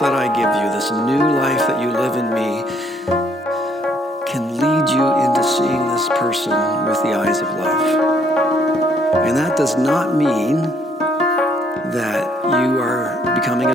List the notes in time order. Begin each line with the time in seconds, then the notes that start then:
Already playing: F4 G#4 A#4 C#5 D#5
0.04 tabla na
0.42 D#4, tabla ke
0.61 tabla te
0.80 tabla te
0.99 tabla te
1.18 F4, tabla ke
1.37 tabla te
1.56 D#4, tabla tin
1.94 tabla na
2.32 tabla na
2.70 tabla ke
3.08 F4, tabla tin, tabla ge
3.46 tabla na
3.84 tabla na
4.21 tabla na
4.59 D#4, tabla te
4.97 C#4, tabla te
5.35 F4, tabla na
5.43 F4
5.50 F4
5.57 F4
5.65 F4
5.72 F4, tabla ke
5.80 F4
5.87 F4
5.96 F4
6.10 tabla na
6.49 D#4, tabla te
6.87 tabla na
7.24 F4, tabla ke
7.62 D#4, tabla tin
7.72 D#4
7.80 D#4
7.86 D#4
7.93 D#4
7.99 D#4, tabla na
8.09 D#4
8.17 D#4
8.23 D#4
8.30 D#4
8.37 D#4, tabla na
8.44 D#4
8.51 D#4
8.59 D#4
8.68 D#4
8.74 D#4, tabla ke
8.82 D#4
8.90 D#4
8.97 D#4
9.13 F4, tabla tin, tabla ge
9.50 tabla na
9.88 tabla na
10.25 tabla na
10.63 tabla te
11.00 D#4, tabla te
11.20 F4
11.38 tabla na
11.76 tabla ke
12.14 tabla na
12.44 F4
12.51 D#4, tabla te
12.88 tabla te
13.06 tabla te
13.24 F4, tabla ke
13.43 tabla te
13.62 D#4, tabla tin